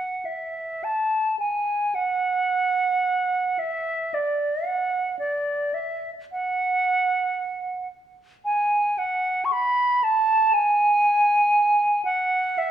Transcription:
Already playing: F#5
0.25 E5
0.84 A5
1.39 G#5
1.95 F#5
3.59 E5
4.14 D5
4.65 F#5
5.19 D5
5.74 E5
6.32 F#5
8.45 G#5
8.98 F#5
9.45 C#6
9.52 B5
10.04 A5
10.53 G#5
12.05 F#5
12.58 E5

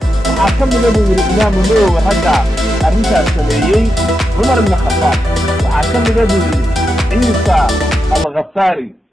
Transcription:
0.01 A1 C3 E3 A3 E4 E5, kick, closed hi-hat, tambourine
0.13 closed hi-hat, tambourine
0.25 A1 A3 C4 E4 C5 E5, open hi-hat, tambourine
0.36 A1 A3 C4 E4 C5 E5, cross-stick, closed hi-hat, tambourine
0.48 A1 A3 E5, kick, clap, closed hi-hat, tambourine
0.60 closed hi-hat
0.71 A1 A3 C4 E4 C5 E5, open hi-hat, tambourine
0.83 closed hi-hat, tambourine
0.94 A1 A3 C4 E4 C5 E5, kick, closed hi-hat, tambourine
1.06 closed hi-hat
1.18 A1 A3 C4 E4 C5 G5, open hi-hat, tambourine
1.29 A1 A3 C4 E4 C5 F#5, closed hi-hat, tambourine
1.41 kick, clap, closed hi-hat, tambourine
1.53 A1 A3 C4 E4 C5 D5, closed hi-hat
1.64 cross-stick, open hi-hat, tambourine
1.76 A1 A3 C4 E4 C5 D5, closed hi-hat, tambourine
1.87 A1 A3 C4 E4 C5 E5, kick, closed hi-hat, tambourine
1.99 closed hi-hat, tambourine
2.11 A1 A3 C4 E4 C5 E5, open hi-hat, tambourine
2.22 A1 A3 C4 E4 C5 E5, cross-stick, closed hi-hat, tambourine
2.34 A1 A3 E5, kick, clap, closed hi-hat, tambourine
2.46 closed hi-hat
2.57 A1 A3 C4 E4 C5 E5, open hi-hat, tambourine
2.69 closed hi-hat, tambourine
2.80 A1 E5, kick, closed hi-hat, tambourine
2.92 closed hi-hat
3.04 A1 A3 C4 E4 C5 F#5, open hi-hat, tambourine
3.15 A1 A3 C4 E4 C5 F#5, closed hi-hat, tambourine
3.27 kick, clap, closed hi-hat, tambourine
3.39 A2 A3 C4 E4 C5 F#5, closed hi-hat
3.50 cross-stick, open hi-hat, tambourine
3.62 A1 A3 C4 E4 C5 F#5, closed hi-hat, tambourine
3.73 E2 G3 B3 E4 G4 B4 E5, kick, closed hi-hat, tambourine
3.85 closed hi-hat, tambourine
3.97 E2 G3 B3 E4 B4 E5, open hi-hat, tambourine
4.08 E2 G3 B3 E4 B4 E5, cross-stick, closed hi-hat, tambourine
4.20 E2 B3 E4 B4 E5, kick, clap, closed hi-hat, tambourine
4.32 closed hi-hat
4.43 E2 G3 B3 E4 B4 E5, open hi-hat, tambourine
4.55 closed hi-hat, tambourine
4.66 E2 G3 B3 E4 B4 E5, kick, closed hi-hat, tambourine
4.78 closed hi-hat
4.90 E2 G3 B3 E4 B4 G5, open hi-hat, tambourine
5.01 E2 G3 B3 E4 B4 F#5, closed hi-hat, tambourine
5.13 kick, clap, closed hi-hat, tambourine
5.24 E2 G3 B3 E4 B4 D5, closed hi-hat
5.36 cross-stick, open hi-hat, tambourine
5.48 E2 G3 B3 E4 B4 D5, closed hi-hat, tambourine
5.59 E2 G3 A3 B3 E4 B4 E5, kick, closed hi-hat, tambourine
5.71 closed hi-hat, tambourine
5.83 E2 G3 B3 E4 B4 E5, open hi-hat, tambourine
5.94 E2 G3 B3 E4 B4 E5, cross-stick, closed hi-hat, tambourine
6.06 E2 E5, kick, clap, closed hi-hat, tambourine
6.18 closed hi-hat
6.29 E2 G3 B3 E4 B4 E5, open hi-hat, tambourine
6.41 closed hi-hat, tambourine
6.52 E2 G3 B3 E4 B4 E5, kick, closed hi-hat, tambourine
6.64 closed hi-hat
6.76 E2 G3 B3 E4 B4 G5, open hi-hat, tambourine
6.87 E2 G3 B3 E4 B4 F#5, closed hi-hat, tambourine
6.99 kick, clap, closed hi-hat, tambourine
7.11 E2 G3 B3 E4 B4 D5, closed hi-hat
7.22 cross-stick, open hi-hat, tambourine
7.34 E2 G3 B3 E4 B4 D5, closed hi-hat, tambourine
7.45 D2 F#3 D4 E4 F#4 A4 D5, kick, closed hi-hat, tambourine
7.57 closed hi-hat, tambourine
7.69 D2 F#3 D4 E4 A4 D5, open hi-hat, tambourine
7.80 D2 F#3 D4 E4 A4 D5, cross-stick, closed hi-hat, tambourine
7.92 D2 F#3 D4 E4 A4 D5, kick, clap, closed hi-hat, tambourine
8.04 closed hi-hat
8.15 D2 F#3 D4 E4 A4 D5, open hi-hat, tambourine

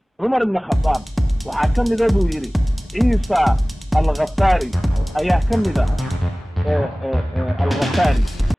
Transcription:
0.72 kick, closed hi-hat
0.84 closed hi-hat
0.95 closed hi-hat
1.07 closed hi-hat
1.18 kick, closed hi-hat
1.30 closed hi-hat
1.40 closed hi-hat
1.52 closed hi-hat
1.63 kick, closed hi-hat
1.75 closed hi-hat
1.86 closed hi-hat
1.98 closed hi-hat
2.09 kick, closed hi-hat
2.21 closed hi-hat
2.32 closed hi-hat
2.44 closed hi-hat
2.55 kick, closed hi-hat
2.67 closed hi-hat
2.78 closed hi-hat
2.90 closed hi-hat
3.01 kick, closed hi-hat
3.13 closed hi-hat
3.24 closed hi-hat
3.36 closed hi-hat
3.47 kick, closed hi-hat
3.59 closed hi-hat
3.69 closed hi-hat
3.82 closed hi-hat
3.92 kick, closed hi-hat
4.04 closed hi-hat
4.15 closed hi-hat
4.27 closed hi-hat
4.38 F2, kick, closed hi-hat
4.50 closed hi-hat
4.61 closed hi-hat
4.73 F2, closed hi-hat
4.84 F2, kick, closed hi-hat
4.96 F3, closed hi-hat
5.07 closed hi-hat
5.19 closed hi-hat
5.30 D#2, kick, closed hi-hat
5.42 closed hi-hat
5.53 F2, closed hi-hat
5.65 F2, closed hi-hat
5.76 F2, kick, closed hi-hat
5.88 F3, closed hi-hat
5.98 C3, closed hi-hat
6.11 F2, closed hi-hat
6.21 F2
6.56 F2
6.67 F2
6.79 F3
7.13 D#2
7.36 F2
7.48 F2
7.59 F2
7.71 F3, snare
7.82 C3, snare
7.94 F2, snare
8.04 F2 F3, kick, closed hi-hat, crash
8.17 F1, closed hi-hat
8.28 open hi-hat
8.40 F1 F2, closed hi-hat
8.50 F2, kick, closed hi-hat

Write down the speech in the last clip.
cumar ibn khadaab waxaa kamida buu yihi ciisa alghafari ayaa kamida alghafari